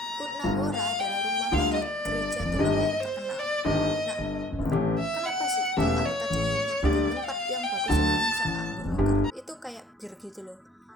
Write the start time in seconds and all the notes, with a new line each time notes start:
Already playing: A#5
0.43 G1 G2 D3 G3 A#3 F4
0.74 F5
1.00 G5
1.51 D2 D3 G3 A#3 F4 F5
1.73 D#5
1.81 D5
2.05 G1 G2
2.39 E1 E2
2.45 F1 F2
2.52 F#1 F#2
2.58 G1 G2 D#3 G3 A#3 G4 D#5
3.00 C5
3.39 D5
3.65 G1 G2 D#3 G3 A#3 G4 D#5
4.18 G1 G2
4.51 F#1
4.59 G1
4.65 G#1
4.71 A1 A2 E3 A3 C#4 G4
4.99 E5
5.26 F#5
5.77 E1 E2 E3 A3 C#4 G4 E5
6.06 C#5
6.30 A1 A2
6.83 D2 D3 G3 A#3 G4 D5
7.17 G5
7.25 F5
7.64 G5
7.89 D2 D3 F#3 A3 F#4 A5
8.44 A1 A2
8.78 E1 E2
8.85 F1 F2
8.92 F#1 F#2
8.98 G1 G2 D3 G3 A#3 G4
9.26 A#5